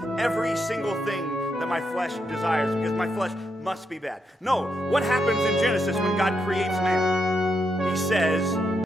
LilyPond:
<<
  \new Staff \with { instrumentName = "Trumpet section" } { \time 3/4 \key a \major \tempo 4 = 81 e''4 cis''4 b'8. a'16 | a'2 r4 | cis''2 gis''8 fis''16 fis''16 | fis''4. cis''8 cis''8 a'8 | }
  \new Staff \with { instrumentName = "French horn section" } { \time 3/4 \key a \major e'4 cis'4 b8. a16 | a2 r4 | cis'2 gis'8 fis'16 fis'16 | fis'4. cis'8 cis'8 a8 | }
  \new Staff \with { instrumentName = "Trombone section" } { \clef bass \time 3/4 \key a \major e4 cis4 b,8. a,16 | a,2 r4 | cis2 gis8 fis16 fis16 | fis4. cis8 cis8 a,8 | }
  \new Staff \with { instrumentName = "Tuba" } { \clef bass \time 3/4 \key a \major a,,4 r2 | a,,4 r2 | fis,2.~ | fis,2. | }
>>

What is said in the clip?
every single thing that my flesh desires because my flesh must be bad. No, what happens in Genesis when God creates man? He says,